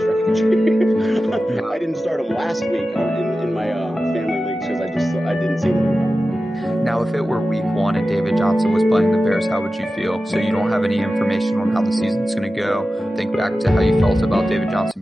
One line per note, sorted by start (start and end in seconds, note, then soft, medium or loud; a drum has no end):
0.00 0.26 F3 medium
0.00 0.27 A3 medium
0.00 0.27 D4 medium
0.00 0.29 A4 medium
0.00 1.24 A4 medium
0.27 0.94 A3 medium
0.27 0.94 C#4 medium
0.27 0.96 E4 medium
0.27 0.97 B4 medium
0.95 1.27 A3 medium
0.95 1.28 C#4 medium
0.95 1.28 E4 medium
0.95 1.26 B4 medium
1.28 1.95 C#4 soft
1.28 1.95 E4 soft
1.28 1.93 B4 medium
1.93 2.28 C#4 soft
1.93 2.28 E4 soft
1.93 2.27 B4 soft
2.28 2.94 A3 soft
2.28 2.95 C#4 soft
2.28 2.96 E4 medium
2.28 2.96 B4 medium
2.28 2.61 B4 medium
2.62 2.77 C#5 medium
2.79 2.84 C#5 medium
2.95 3.60 E3 medium
2.95 3.61 B3 medium
2.95 3.61 D4 medium
2.95 3.62 G#4 medium
2.95 3.57 E5 medium
3.60 3.94 E3 medium
3.60 3.95 B3 medium
3.60 3.94 D4 medium
3.60 3.93 G#4 medium
3.94 4.62 B3 soft
3.94 4.61 D4 soft
3.94 4.60 G#4 soft
3.94 4.28 E5 medium
4.28 4.62 F#5 medium
4.61 4.95 B3 soft
4.61 4.95 D4 soft
4.61 4.94 G#4 soft
4.61 4.96 E5 medium
4.95 5.62 E3 soft
4.95 5.62 B3 medium
4.95 5.62 D4 medium
4.95 5.63 G#4 medium
4.95 5.29 D5 medium
5.30 5.62 D5 medium
5.62 6.28 F#2 medium
5.62 6.29 C#3 medium
5.62 6.27 E3 medium
5.62 6.30 A3 medium
5.62 6.29 C#4 medium
5.62 6.29 F#4 medium
5.62 6.25 C#5 medium
6.28 6.62 E3 medium
6.28 6.63 A3 medium
6.28 6.62 C#4 medium
6.28 6.60 F#4 medium
6.62 7.30 E3 soft
6.62 7.30 A3 soft
6.62 7.29 C#4 medium
6.62 7.27 F#4 medium
7.28 7.60 E3 soft
7.28 7.61 A3 soft
7.28 7.63 C#4 soft
7.28 7.62 F#4 medium
7.61 8.29 E3 medium
7.61 8.30 A3 medium
7.61 8.30 C#4 medium
7.61 8.30 F#4 medium
7.97 8.59 B4 medium
8.29 8.95 F3 medium
8.29 8.97 A3 medium
8.29 8.97 D4 medium
8.29 8.99 A4 medium
8.65 9.33 A4 medium
8.96 9.30 F3 medium
8.96 9.30 A3 medium
8.96 9.31 D4 medium
8.96 9.29 A4 medium
9.30 9.99 A3 soft
9.30 9.97 D4 soft
9.30 9.96 A4 soft
9.30 9.83 C#5 medium
9.83 10.29 D5 loud
9.96 10.30 A3 soft
9.96 10.30 D4 soft
9.96 10.30 A4 soft
10.29 10.97 F3 medium
10.29 10.98 A3 medium
10.29 10.98 D4 medium
10.29 10.99 A4 medium
10.33 10.49 C#5 medium
10.50 11.01 B4 medium
10.98 11.63 A3 medium
10.98 11.64 C#4 medium
10.98 11.65 E4 medium
10.98 11.66 B4 medium
10.98 12.29 C#5 medium
11.63 11.98 A3 soft
11.63 11.99 C#4 medium
11.63 11.98 E4 medium
11.63 11.96 B4 medium
11.97 12.68 C#4 soft
11.97 12.67 E4 medium
11.97 12.64 B4 medium
12.65 12.98 C#4 soft
12.65 12.99 E4 soft
12.65 12.99 B4 medium
12.99 13.66 A3 medium
12.99 13.67 C#4 medium
12.99 13.67 E4 medium
12.99 13.67 B4 medium
13.34 13.43 G#4 medium
13.65 14.33 F#2 medium
13.65 14.33 C#3 medium
13.65 14.32 E3 medium
13.65 14.33 A3 medium
13.65 14.34 C#4 medium
13.65 14.36 F#4 medium
13.65 14.01 A4 medium
13.65 kick loud
13.65 crash medium
13.65 shaker medium
14.00 14.11 B4 medium
14.00 kick medium
14.00 shaker medium
14.17 shaker soft
14.33 14.91 E3 medium
14.33 14.91 A3 medium
14.33 14.91 C#4 medium
14.33 14.91 F#4 medium
14.33 14.69 C#5 medium
14.33 snare loud
14.33 shaker medium
14.68 14.91 E5 medium
14.68 shaker soft
14.85 shaker soft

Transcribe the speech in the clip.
strategy. I didn't start him last week on in in my uh, family leagues because I just I didn't see anything coming out. Of it. Now, if it were week one and David Johnson was playing the Bears, how would you feel? So you don't have any information on how the season's going to go. Think back to how you felt about David Johnson